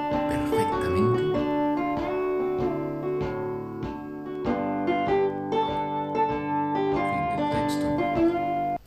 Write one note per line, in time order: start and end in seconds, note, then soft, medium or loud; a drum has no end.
0.00 1.95 D2 medium
0.00 0.11 D3 medium
0.00 0.52 D4 medium
0.11 1.33 D3 medium
0.11 1.15 C4 medium
0.11 kick medium
0.52 0.72 A4 loud
0.72 1.35 A2 medium
0.72 1.13 F#4 loud
0.72 kick medium
1.14 1.34 F#4 medium
1.34 2.58 D3 medium
1.34 1.76 D4 medium
1.34 kick medium
1.77 1.96 F4 medium
1.96 4.44 D2 medium
1.96 2.70 F#4 medium
1.96 kick medium
2.40 2.59 C4 soft
2.59 3.82 D3 medium
2.59 4.43 C4 soft
2.59 kick medium
2.70 3.00 E4 medium
3.02 4.24 F#4 soft
3.21 3.83 A2 medium
3.21 kick medium
3.83 4.44 D3 medium
3.83 kick medium
4.26 4.42 F#4 soft
4.45 6.89 G2 medium
4.45 5.05 D3 soft
4.45 6.90 B3 medium
4.45 7.38 D4 soft
4.45 4.87 F4 soft
4.45 kick medium
4.87 5.07 F4 medium
5.06 5.66 D3 medium
5.06 5.24 G4 loud
5.06 kick medium
5.52 6.12 A4 loud
5.67 6.28 D3 medium
5.67 kick medium
6.15 6.74 A4 loud
6.29 7.50 D3 medium
6.29 kick medium
6.75 6.93 G4 medium
6.91 8.77 G2 medium
6.91 kick medium
6.96 7.35 F4 medium
7.38 7.97 D4 medium
7.51 8.14 D3 medium
7.51 8.77 B3 soft
7.51 kick medium
7.98 8.15 F4 medium
8.15 8.77 D3 medium
8.15 8.27 E4 medium
8.15 kick medium
8.27 8.77 F4 medium